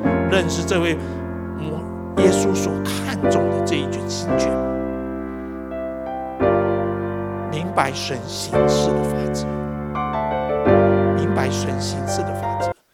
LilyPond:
\new Staff \with { instrumentName = "Grand piano" } { \time 6/8 \key g \dorian \tempo 4. = 57 << { r2. | r2. | r2 e''8 g''8 | r2. |
r2 <fis'' c''' d'''>16 <e'' a''>16 <c'' fis''>16 <a' d''>16~ | <a' d''>16 r4. r16 <d'' g''>8 <f'' bes''>16 <c'' f''>16 | } \\ { <f,, f, des' f' bes' des''>2. | <g,, g, d' g' bes' des'' d''>4. <g,, g, f' g' b' d''>4. | <c, c e' g' c'' e''>2. | <g,, g, f' g' bes' d''>2. |
<d, d fis' a' c'' d''>2. | <g,, g, f' g' a' bes' d''>2. | } >> }